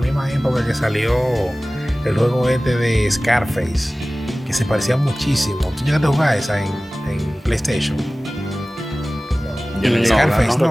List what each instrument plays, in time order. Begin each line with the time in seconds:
Already playing: clean electric guitar A3 C4 F4
0.02 fingered electric bass D2, clean electric guitar D3, kick, closed hi-hat
0.06 lead electric guitar E5
0.30 fingered electric bass D2, clean electric guitar A3, closed hi-hat
0.55 fingered electric bass D2, clean electric guitar F4, snare, closed hi-hat
0.82 clean electric guitar C4, lead electric guitar F5, closed hi-hat
1.08 clean electric guitar D3, lead electric guitar A5, kick, closed hi-hat
1.35 fingered electric bass D2, clean electric guitar A3, closed hi-hat
1.62 clean electric guitar F4, lead electric guitar F5, closed hi-hat
1.75 fingered electric bass D3
1.88 fingered electric bass D2, clean electric guitar D3, lead electric guitar D5, kick, closed hi-hat
2.15 fingered electric bass D3, clean electric guitar A3, snare
2.42 fingered electric bass D2, clean electric guitar F4, lead electric guitar C5, snare
2.69 clean electric guitar C4, high tom
2.94 clean electric guitar D3, kick, mid tom
3.09 mid tom
3.21 clean electric guitar A3, mid tom
3.35 floor tom
3.48 fingered electric bass D3, clean electric guitar F4, floor tom
3.62 floor tom
3.75 fingered electric bass D2, string section D4 F4 A4, kick, crash
4.00 clean electric guitar D3 A3 D4 F4, closed hi-hat
4.28 fingered electric bass C3, snare, closed hi-hat
4.53 clean electric guitar D3 A3 D4 F4, lead electric guitar C5, closed hi-hat
4.68 fingered electric bass G2
4.80 lead electric guitar D5, closed hi-hat
5.07 clean electric guitar D3 A3 D4 F4, lead electric guitar B4, closed hi-hat
5.21 fingered electric bass D2
5.33 lead electric guitar C5, closed hi-hat
5.60 fingered electric bass D2, lead electric guitar B4, kick, closed hi-hat
5.73 lead electric guitar A4
5.86 clean electric guitar D3 A3 D4 F4, lead electric guitar A4, closed hi-hat
6.13 fingered electric bass C3, lead electric guitar G4, snare, closed hi-hat
6.27 lead electric guitar F4
6.39 clean electric guitar D3 A3 D4 F4, lead electric guitar A4, snare, closed hi-hat
6.52 fingered electric bass G2
6.66 closed hi-hat
6.91 clean electric guitar D3 A3 D4 F4, closed hi-hat
7.06 fingered electric bass D2
7.19 closed hi-hat
7.45 fingered electric bass D2, string section B4, kick, closed hi-hat
7.71 clean electric guitar D3 A3 D4 F4, closed hi-hat
7.98 fingered electric bass C3, snare, closed hi-hat
8.25 clean electric guitar D3 A3 D4 F4, lead electric guitar F5, closed hi-hat
8.37 fingered electric bass G2
8.51 lead electric guitar D5, closed hi-hat
8.77 clean electric guitar D3 A3 D4 F4, lead electric guitar E5, closed hi-hat
8.92 fingered electric bass D2, lead electric guitar E5
9.04 lead electric guitar D5, closed hi-hat
9.31 fingered electric bass D2, lead electric guitar F5, kick, closed hi-hat
9.57 clean electric guitar D3 A3 D4 F4, closed hi-hat
9.84 fingered electric bass C3, snare, closed hi-hat
10.10 clean electric guitar D3 A3 D4 F4, lead electric guitar D5, kick, closed hi-hat
10.24 fingered electric bass G2
10.37 kick, snare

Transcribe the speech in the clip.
misma época que salió el juego este de Scarface, que se parecía muchísimo. ¿Tú llegaste a jugar esa en, en PlayStation? No. Yo no, no, Scarface, no no.